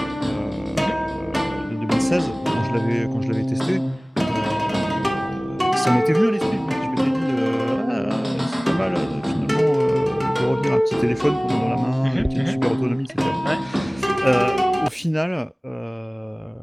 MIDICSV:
0, 0, Header, 1, 6, 480
1, 0, Start_track
1, 0, Tempo, 562852
1, 1635, Time_signature, 4, 2, 24, 8
1, 12691, End_track
2, 0, Start_track
2, 0, Title_t, "Oud"
2, 0, Program_c, 0, 24
2, 0, Note_on_c, 0, 62, 88
2, 657, Note_off_c, 0, 62, 0
2, 661, Note_on_c, 0, 63, 102
2, 1145, Note_off_c, 0, 63, 0
2, 1148, Note_on_c, 0, 62, 95
2, 1635, Note_on_c, 0, 60, 86
2, 1646, Note_off_c, 0, 62, 0
2, 2098, Note_on_c, 0, 63, 84
2, 2129, Note_off_c, 0, 60, 0
2, 3272, Note_off_c, 0, 63, 0
2, 3583, Note_on_c, 0, 63, 83
2, 3635, Note_off_c, 0, 63, 0
2, 3647, Note_on_c, 0, 63, 57
2, 3699, Note_off_c, 0, 63, 0
2, 3715, Note_on_c, 0, 63, 70
2, 3765, Note_off_c, 0, 63, 0
2, 3784, Note_on_c, 0, 63, 50
2, 3831, Note_off_c, 0, 63, 0
2, 3841, Note_on_c, 0, 63, 63
2, 3892, Note_off_c, 0, 63, 0
2, 3919, Note_on_c, 0, 63, 56
2, 3963, Note_off_c, 0, 63, 0
2, 4002, Note_on_c, 0, 63, 60
2, 4035, Note_off_c, 0, 63, 0
2, 4045, Note_on_c, 0, 63, 58
2, 4090, Note_off_c, 0, 63, 0
2, 4120, Note_on_c, 0, 63, 57
2, 4160, Note_off_c, 0, 63, 0
2, 4180, Note_on_c, 0, 63, 60
2, 4222, Note_off_c, 0, 63, 0
2, 4305, Note_on_c, 0, 67, 100
2, 4774, Note_off_c, 0, 67, 0
2, 4777, Note_on_c, 0, 66, 85
2, 4879, Note_off_c, 0, 66, 0
2, 4883, Note_on_c, 0, 67, 93
2, 5001, Note_off_c, 0, 67, 0
2, 5005, Note_on_c, 0, 69, 110
2, 5240, Note_off_c, 0, 69, 0
2, 5243, Note_on_c, 0, 67, 82
2, 5469, Note_on_c, 0, 63, 86
2, 5487, Note_off_c, 0, 67, 0
2, 5696, Note_off_c, 0, 63, 0
2, 5719, Note_on_c, 0, 62, 90
2, 5965, Note_off_c, 0, 62, 0
2, 5965, Note_on_c, 0, 60, 68
2, 6008, Note_off_c, 0, 60, 0
2, 6019, Note_on_c, 0, 60, 45
2, 6080, Note_off_c, 0, 60, 0
2, 6096, Note_on_c, 0, 60, 51
2, 6144, Note_off_c, 0, 60, 0
2, 6154, Note_on_c, 0, 60, 41
2, 6208, Note_off_c, 0, 60, 0
2, 6219, Note_on_c, 0, 60, 49
2, 6276, Note_off_c, 0, 60, 0
2, 6286, Note_on_c, 0, 60, 47
2, 6342, Note_off_c, 0, 60, 0
2, 6362, Note_on_c, 0, 60, 47
2, 6413, Note_off_c, 0, 60, 0
2, 6421, Note_on_c, 0, 60, 45
2, 6468, Note_off_c, 0, 60, 0
2, 6478, Note_on_c, 0, 60, 51
2, 6534, Note_off_c, 0, 60, 0
2, 6546, Note_on_c, 0, 60, 51
2, 6601, Note_off_c, 0, 60, 0
2, 7387, Note_on_c, 0, 67, 76
2, 8092, Note_off_c, 0, 67, 0
2, 8096, Note_on_c, 0, 69, 96
2, 8166, Note_off_c, 0, 69, 0
2, 8176, Note_on_c, 0, 69, 66
2, 8236, Note_off_c, 0, 69, 0
2, 8246, Note_on_c, 0, 69, 72
2, 8296, Note_off_c, 0, 69, 0
2, 8306, Note_on_c, 0, 69, 71
2, 8349, Note_off_c, 0, 69, 0
2, 8360, Note_on_c, 0, 69, 73
2, 8422, Note_off_c, 0, 69, 0
2, 8432, Note_on_c, 0, 69, 68
2, 8483, Note_off_c, 0, 69, 0
2, 8493, Note_on_c, 0, 69, 71
2, 8558, Note_off_c, 0, 69, 0
2, 8580, Note_on_c, 0, 67, 71
2, 8698, Note_off_c, 0, 67, 0
2, 8702, Note_on_c, 0, 69, 88
2, 8827, Note_off_c, 0, 69, 0
2, 8831, Note_on_c, 0, 70, 101
2, 9066, Note_off_c, 0, 70, 0
2, 9070, Note_on_c, 0, 69, 83
2, 9298, Note_off_c, 0, 69, 0
2, 9304, Note_on_c, 0, 67, 80
2, 9549, Note_off_c, 0, 67, 0
2, 9552, Note_on_c, 0, 66, 85
2, 9804, Note_off_c, 0, 66, 0
2, 9809, Note_on_c, 0, 63, 72
2, 10491, Note_off_c, 0, 63, 0
2, 11263, Note_on_c, 0, 63, 89
2, 11960, Note_off_c, 0, 63, 0
2, 11964, Note_on_c, 0, 67, 100
2, 12012, Note_off_c, 0, 67, 0
2, 12022, Note_on_c, 0, 67, 70
2, 12079, Note_off_c, 0, 67, 0
2, 12089, Note_on_c, 0, 67, 81
2, 12155, Note_off_c, 0, 67, 0
2, 12169, Note_on_c, 0, 67, 75
2, 12208, Note_off_c, 0, 67, 0
2, 12218, Note_on_c, 0, 67, 84
2, 12273, Note_off_c, 0, 67, 0
2, 12283, Note_on_c, 0, 67, 74
2, 12337, Note_off_c, 0, 67, 0
2, 12347, Note_on_c, 0, 67, 84
2, 12413, Note_off_c, 0, 67, 0
2, 12432, Note_on_c, 0, 66, 93
2, 12560, Note_off_c, 0, 66, 0
2, 12565, Note_on_c, 0, 67, 98
2, 12670, Note_off_c, 0, 67, 0
2, 12691, End_track
3, 0, Start_track
3, 0, Title_t, "Analog synth bass"
3, 0, Program_c, 1, 38
3, 0, Note_on_c, 1, 36, 90
3, 110, Note_off_c, 1, 36, 0
3, 200, Note_on_c, 1, 36, 86
3, 1380, Note_off_c, 1, 36, 0
3, 1631, Note_on_c, 1, 36, 112
3, 2027, Note_off_c, 1, 36, 0
3, 2110, Note_on_c, 1, 48, 80
3, 3294, Note_off_c, 1, 48, 0
3, 3562, Note_on_c, 1, 36, 87
3, 3953, Note_off_c, 1, 36, 0
3, 4031, Note_on_c, 1, 36, 97
3, 5215, Note_off_c, 1, 36, 0
3, 5466, Note_on_c, 1, 36, 110
3, 5865, Note_off_c, 1, 36, 0
3, 5955, Note_on_c, 1, 48, 88
3, 7139, Note_off_c, 1, 48, 0
3, 7399, Note_on_c, 1, 36, 101
3, 7793, Note_off_c, 1, 36, 0
3, 7885, Note_on_c, 1, 36, 90
3, 9066, Note_off_c, 1, 36, 0
3, 9321, Note_on_c, 1, 36, 105
3, 9715, Note_off_c, 1, 36, 0
3, 9807, Note_on_c, 1, 48, 92
3, 10987, Note_off_c, 1, 48, 0
3, 11238, Note_on_c, 1, 36, 84
3, 11633, Note_off_c, 1, 36, 0
3, 11729, Note_on_c, 1, 36, 89
3, 12691, Note_off_c, 1, 36, 0
3, 12691, End_track
4, 0, Start_track
4, 0, Title_t, "Darbuka"
4, 61, Note_on_c, 9, 62, 25
4, 146, Note_off_c, 9, 62, 0
4, 173, Note_on_c, 9, 64, 74
4, 259, Note_off_c, 9, 64, 0
4, 416, Note_on_c, 9, 62, 22
4, 502, Note_off_c, 9, 62, 0
4, 543, Note_on_c, 9, 62, 23
4, 629, Note_off_c, 9, 62, 0
4, 1153, Note_on_c, 9, 63, 68
4, 1238, Note_off_c, 9, 63, 0
4, 1511, Note_on_c, 9, 62, 24
4, 1597, Note_off_c, 9, 62, 0
4, 1633, Note_on_c, 9, 64, 77
4, 1718, Note_off_c, 9, 64, 0
4, 1743, Note_on_c, 9, 62, 25
4, 1829, Note_off_c, 9, 62, 0
4, 1872, Note_on_c, 9, 63, 56
4, 1957, Note_off_c, 9, 63, 0
4, 1987, Note_on_c, 9, 62, 26
4, 2073, Note_off_c, 9, 62, 0
4, 2099, Note_on_c, 9, 64, 74
4, 2185, Note_off_c, 9, 64, 0
4, 2468, Note_on_c, 9, 62, 27
4, 2554, Note_off_c, 9, 62, 0
4, 2707, Note_on_c, 9, 62, 28
4, 2792, Note_off_c, 9, 62, 0
4, 2830, Note_on_c, 9, 62, 25
4, 2916, Note_off_c, 9, 62, 0
4, 3074, Note_on_c, 9, 63, 74
4, 3159, Note_off_c, 9, 63, 0
4, 3432, Note_on_c, 9, 62, 26
4, 3517, Note_off_c, 9, 62, 0
4, 3560, Note_on_c, 9, 64, 87
4, 3645, Note_off_c, 9, 64, 0
4, 3683, Note_on_c, 9, 62, 31
4, 3768, Note_off_c, 9, 62, 0
4, 3805, Note_on_c, 9, 63, 62
4, 3890, Note_off_c, 9, 63, 0
4, 3925, Note_on_c, 9, 62, 30
4, 4010, Note_off_c, 9, 62, 0
4, 4039, Note_on_c, 9, 64, 80
4, 4124, Note_off_c, 9, 64, 0
4, 4273, Note_on_c, 9, 62, 25
4, 4358, Note_off_c, 9, 62, 0
4, 4403, Note_on_c, 9, 62, 27
4, 4488, Note_off_c, 9, 62, 0
4, 4637, Note_on_c, 9, 62, 24
4, 4722, Note_off_c, 9, 62, 0
4, 4752, Note_on_c, 9, 62, 26
4, 4837, Note_off_c, 9, 62, 0
4, 4991, Note_on_c, 9, 63, 66
4, 5076, Note_off_c, 9, 63, 0
4, 5353, Note_on_c, 9, 62, 25
4, 5438, Note_off_c, 9, 62, 0
4, 5464, Note_on_c, 9, 64, 81
4, 5549, Note_off_c, 9, 64, 0
4, 5843, Note_on_c, 9, 62, 24
4, 5928, Note_off_c, 9, 62, 0
4, 5961, Note_on_c, 9, 64, 85
4, 6047, Note_off_c, 9, 64, 0
4, 6090, Note_on_c, 9, 62, 24
4, 6175, Note_off_c, 9, 62, 0
4, 6198, Note_on_c, 9, 62, 20
4, 6284, Note_off_c, 9, 62, 0
4, 6328, Note_on_c, 9, 62, 23
4, 6413, Note_off_c, 9, 62, 0
4, 6558, Note_on_c, 9, 62, 27
4, 6643, Note_off_c, 9, 62, 0
4, 6687, Note_on_c, 9, 62, 26
4, 6773, Note_off_c, 9, 62, 0
4, 6926, Note_on_c, 9, 63, 61
4, 7011, Note_off_c, 9, 63, 0
4, 7049, Note_on_c, 9, 62, 52
4, 7135, Note_off_c, 9, 62, 0
4, 7166, Note_on_c, 9, 63, 71
4, 7252, Note_off_c, 9, 63, 0
4, 7289, Note_on_c, 9, 62, 75
4, 7374, Note_off_c, 9, 62, 0
4, 7413, Note_on_c, 9, 64, 97
4, 7498, Note_off_c, 9, 64, 0
4, 7536, Note_on_c, 9, 62, 29
4, 7621, Note_off_c, 9, 62, 0
4, 7647, Note_on_c, 9, 63, 67
4, 7732, Note_off_c, 9, 63, 0
4, 7775, Note_on_c, 9, 62, 26
4, 7861, Note_off_c, 9, 62, 0
4, 7897, Note_on_c, 9, 64, 90
4, 7982, Note_off_c, 9, 64, 0
4, 8134, Note_on_c, 9, 62, 22
4, 8219, Note_off_c, 9, 62, 0
4, 8493, Note_on_c, 9, 62, 25
4, 8579, Note_off_c, 9, 62, 0
4, 8850, Note_on_c, 9, 63, 72
4, 8935, Note_off_c, 9, 63, 0
4, 9210, Note_on_c, 9, 62, 21
4, 9295, Note_off_c, 9, 62, 0
4, 9331, Note_on_c, 9, 64, 90
4, 9416, Note_off_c, 9, 64, 0
4, 9463, Note_on_c, 9, 62, 25
4, 9549, Note_off_c, 9, 62, 0
4, 9581, Note_on_c, 9, 63, 67
4, 9667, Note_off_c, 9, 63, 0
4, 9704, Note_on_c, 9, 62, 26
4, 9790, Note_off_c, 9, 62, 0
4, 9814, Note_on_c, 9, 64, 81
4, 9900, Note_off_c, 9, 64, 0
4, 10063, Note_on_c, 9, 62, 22
4, 10149, Note_off_c, 9, 62, 0
4, 10183, Note_on_c, 9, 62, 25
4, 10268, Note_off_c, 9, 62, 0
4, 10419, Note_on_c, 9, 62, 24
4, 10504, Note_off_c, 9, 62, 0
4, 10535, Note_on_c, 9, 62, 25
4, 10620, Note_off_c, 9, 62, 0
4, 10764, Note_on_c, 9, 63, 74
4, 10849, Note_off_c, 9, 63, 0
4, 11130, Note_on_c, 9, 62, 24
4, 11215, Note_off_c, 9, 62, 0
4, 11247, Note_on_c, 9, 64, 98
4, 11333, Note_off_c, 9, 64, 0
4, 11367, Note_on_c, 9, 62, 24
4, 11452, Note_off_c, 9, 62, 0
4, 11490, Note_on_c, 9, 63, 70
4, 11575, Note_off_c, 9, 63, 0
4, 11617, Note_on_c, 9, 62, 24
4, 11703, Note_off_c, 9, 62, 0
4, 11729, Note_on_c, 9, 64, 85
4, 11814, Note_off_c, 9, 64, 0
4, 11966, Note_on_c, 9, 62, 21
4, 12052, Note_off_c, 9, 62, 0
4, 12691, End_track
5, 0, Start_track
5, 0, Title_t, "Frame drum"
5, 184, Note_on_c, 9, 64, 70
5, 270, Note_off_c, 9, 64, 0
5, 1143, Note_on_c, 9, 64, 61
5, 1228, Note_off_c, 9, 64, 0
5, 1614, Note_on_c, 9, 64, 87
5, 1700, Note_off_c, 9, 64, 0
5, 1859, Note_on_c, 9, 64, 73
5, 1944, Note_off_c, 9, 64, 0
5, 2095, Note_on_c, 9, 64, 78
5, 2180, Note_off_c, 9, 64, 0
5, 3070, Note_on_c, 9, 64, 63
5, 3155, Note_off_c, 9, 64, 0
5, 3551, Note_on_c, 9, 64, 83
5, 3636, Note_off_c, 9, 64, 0
5, 3793, Note_on_c, 9, 64, 74
5, 3878, Note_off_c, 9, 64, 0
5, 4029, Note_on_c, 9, 64, 72
5, 4115, Note_off_c, 9, 64, 0
5, 4987, Note_on_c, 9, 64, 74
5, 5072, Note_off_c, 9, 64, 0
5, 5467, Note_on_c, 9, 64, 103
5, 5552, Note_off_c, 9, 64, 0
5, 5701, Note_on_c, 9, 64, 66
5, 5787, Note_off_c, 9, 64, 0
5, 5944, Note_on_c, 9, 64, 84
5, 6030, Note_off_c, 9, 64, 0
5, 6913, Note_on_c, 9, 64, 71
5, 6998, Note_off_c, 9, 64, 0
5, 7390, Note_on_c, 9, 64, 108
5, 7475, Note_off_c, 9, 64, 0
5, 7639, Note_on_c, 9, 64, 80
5, 7725, Note_off_c, 9, 64, 0
5, 7874, Note_on_c, 9, 64, 86
5, 7959, Note_off_c, 9, 64, 0
5, 8837, Note_on_c, 9, 64, 62
5, 8922, Note_off_c, 9, 64, 0
5, 9326, Note_on_c, 9, 64, 97
5, 9411, Note_off_c, 9, 64, 0
5, 9569, Note_on_c, 9, 64, 64
5, 9654, Note_off_c, 9, 64, 0
5, 9809, Note_on_c, 9, 64, 84
5, 9894, Note_off_c, 9, 64, 0
5, 10763, Note_on_c, 9, 64, 70
5, 10848, Note_off_c, 9, 64, 0
5, 11238, Note_on_c, 9, 64, 104
5, 11323, Note_off_c, 9, 64, 0
5, 11476, Note_on_c, 9, 64, 75
5, 11561, Note_off_c, 9, 64, 0
5, 11716, Note_on_c, 9, 64, 101
5, 11802, Note_off_c, 9, 64, 0
5, 12691, End_track
6, 0, Start_track
6, 0, Title_t, "Riq"
6, 82, Note_on_c, 9, 54, 20
6, 167, Note_off_c, 9, 54, 0
6, 189, Note_on_c, 9, 54, 62
6, 275, Note_off_c, 9, 54, 0
6, 440, Note_on_c, 9, 54, 18
6, 525, Note_off_c, 9, 54, 0
6, 561, Note_on_c, 9, 54, 17
6, 646, Note_off_c, 9, 54, 0
6, 921, Note_on_c, 9, 54, 19
6, 1007, Note_off_c, 9, 54, 0
6, 1161, Note_on_c, 9, 54, 50
6, 1246, Note_off_c, 9, 54, 0
6, 1631, Note_on_c, 9, 54, 59
6, 1716, Note_off_c, 9, 54, 0
6, 1753, Note_on_c, 9, 54, 19
6, 1838, Note_off_c, 9, 54, 0
6, 1868, Note_on_c, 9, 54, 51
6, 1954, Note_off_c, 9, 54, 0
6, 1995, Note_on_c, 9, 54, 18
6, 2080, Note_off_c, 9, 54, 0
6, 2109, Note_on_c, 9, 54, 64
6, 2194, Note_off_c, 9, 54, 0
6, 2358, Note_on_c, 9, 54, 18
6, 2443, Note_off_c, 9, 54, 0
6, 2480, Note_on_c, 9, 54, 18
6, 2565, Note_off_c, 9, 54, 0
6, 2838, Note_on_c, 9, 54, 19
6, 2923, Note_off_c, 9, 54, 0
6, 3076, Note_on_c, 9, 54, 49
6, 3162, Note_off_c, 9, 54, 0
6, 3557, Note_on_c, 9, 54, 61
6, 3642, Note_off_c, 9, 54, 0
6, 3686, Note_on_c, 9, 54, 18
6, 3772, Note_off_c, 9, 54, 0
6, 3802, Note_on_c, 9, 54, 51
6, 3887, Note_off_c, 9, 54, 0
6, 3923, Note_on_c, 9, 54, 18
6, 4008, Note_off_c, 9, 54, 0
6, 4045, Note_on_c, 9, 54, 66
6, 4130, Note_off_c, 9, 54, 0
6, 4286, Note_on_c, 9, 54, 17
6, 4371, Note_off_c, 9, 54, 0
6, 4407, Note_on_c, 9, 54, 17
6, 4492, Note_off_c, 9, 54, 0
6, 4767, Note_on_c, 9, 54, 17
6, 4852, Note_off_c, 9, 54, 0
6, 5001, Note_on_c, 9, 54, 46
6, 5086, Note_off_c, 9, 54, 0
6, 5476, Note_on_c, 9, 54, 62
6, 5561, Note_off_c, 9, 54, 0
6, 5591, Note_on_c, 9, 54, 16
6, 5677, Note_off_c, 9, 54, 0
6, 5942, Note_on_c, 9, 54, 55
6, 6028, Note_off_c, 9, 54, 0
6, 6186, Note_on_c, 9, 54, 18
6, 6271, Note_off_c, 9, 54, 0
6, 6309, Note_on_c, 9, 54, 16
6, 6394, Note_off_c, 9, 54, 0
6, 6426, Note_on_c, 9, 54, 16
6, 6511, Note_off_c, 9, 54, 0
6, 6549, Note_on_c, 9, 54, 16
6, 6634, Note_off_c, 9, 54, 0
6, 6917, Note_on_c, 9, 54, 50
6, 7002, Note_off_c, 9, 54, 0
6, 7033, Note_on_c, 9, 54, 67
6, 7119, Note_off_c, 9, 54, 0
6, 7155, Note_on_c, 9, 54, 75
6, 7241, Note_off_c, 9, 54, 0
6, 7270, Note_on_c, 9, 54, 92
6, 7355, Note_off_c, 9, 54, 0
6, 7391, Note_on_c, 9, 54, 66
6, 7477, Note_off_c, 9, 54, 0
6, 7513, Note_on_c, 9, 54, 17
6, 7599, Note_off_c, 9, 54, 0
6, 7636, Note_on_c, 9, 54, 51
6, 7722, Note_off_c, 9, 54, 0
6, 7762, Note_on_c, 9, 54, 19
6, 7847, Note_off_c, 9, 54, 0
6, 7881, Note_on_c, 9, 54, 56
6, 7966, Note_off_c, 9, 54, 0
6, 8116, Note_on_c, 9, 54, 18
6, 8202, Note_off_c, 9, 54, 0
6, 8238, Note_on_c, 9, 54, 17
6, 8323, Note_off_c, 9, 54, 0
6, 8598, Note_on_c, 9, 54, 18
6, 8684, Note_off_c, 9, 54, 0
6, 8836, Note_on_c, 9, 54, 51
6, 8921, Note_off_c, 9, 54, 0
6, 9315, Note_on_c, 9, 54, 53
6, 9400, Note_off_c, 9, 54, 0
6, 9433, Note_on_c, 9, 54, 17
6, 9518, Note_off_c, 9, 54, 0
6, 9548, Note_on_c, 9, 54, 51
6, 9633, Note_off_c, 9, 54, 0
6, 9676, Note_on_c, 9, 54, 19
6, 9761, Note_off_c, 9, 54, 0
6, 9794, Note_on_c, 9, 54, 53
6, 9879, Note_off_c, 9, 54, 0
6, 10040, Note_on_c, 9, 54, 18
6, 10125, Note_off_c, 9, 54, 0
6, 10169, Note_on_c, 9, 54, 17
6, 10254, Note_off_c, 9, 54, 0
6, 10528, Note_on_c, 9, 54, 21
6, 10614, Note_off_c, 9, 54, 0
6, 10768, Note_on_c, 9, 54, 46
6, 10853, Note_off_c, 9, 54, 0
6, 11246, Note_on_c, 9, 54, 49
6, 11331, Note_off_c, 9, 54, 0
6, 11379, Note_on_c, 9, 54, 19
6, 11464, Note_off_c, 9, 54, 0
6, 11486, Note_on_c, 9, 54, 51
6, 11571, Note_off_c, 9, 54, 0
6, 11611, Note_on_c, 9, 54, 20
6, 11696, Note_off_c, 9, 54, 0
6, 11730, Note_on_c, 9, 54, 55
6, 11815, Note_off_c, 9, 54, 0
6, 11967, Note_on_c, 9, 54, 19
6, 12052, Note_off_c, 9, 54, 0
6, 12092, Note_on_c, 9, 54, 18
6, 12177, Note_off_c, 9, 54, 0
6, 12454, Note_on_c, 9, 54, 18
6, 12539, Note_off_c, 9, 54, 0
6, 12691, End_track
0, 0, End_of_file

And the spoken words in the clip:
euh, de 2016 quand je l'avais quand je l'avais testé. euh, ça m'était venu à l'esprit, je m'étais dit, euh, ah, ouais, c'est pas mal euh, finalement euh, de revenir à un petit téléphone qu'on a dans la main, Mhm, qui a une mhm. super autonomie, etc. Ouais. Euh, au final, euh,